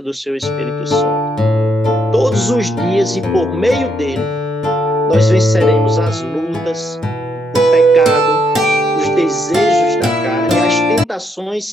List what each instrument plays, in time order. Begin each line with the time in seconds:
0.42 nylon-string guitar D3
0.90 nylon-string guitar D4 F4 A4
1.37 nylon-string guitar A2
1.84 nylon-string guitar D4 F4 A4
2.32 nylon-string guitar A#2
2.77 nylon-string guitar D4 F4 A#4
3.23 nylon-string guitar F2
3.70 nylon-string guitar D4 F4 A#4
4.16 nylon-string guitar D3
4.63 nylon-string guitar D4 F4 A4
5.13 nylon-string guitar A2
5.60 nylon-string guitar D4 F4 A4
6.06 nylon-string guitar E3
6.54 nylon-string guitar B3 E4 G#4
7.03 nylon-string guitar B2
7.55 nylon-string guitar B3 E4 G#4, twelve-string acoustic guitar B4
8.06 nylon-string guitar D3, twelve-string acoustic guitar A4
8.55 nylon-string guitar A3, twelve-string acoustic guitar G4
9.05 nylon-string guitar D4
9.53 nylon-string guitar A3, twelve-string acoustic guitar F4
10.02 nylon-string guitar A#2, twelve-string acoustic guitar E4
10.49 nylon-string guitar F3, twelve-string acoustic guitar D4
10.97 nylon-string guitar A#2, twelve-string acoustic guitar F4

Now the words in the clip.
do seu Espírito Santo. Todos os dias e por meio dele, nós venceremos as lutas, o pecado, os desejos da carne, as tentações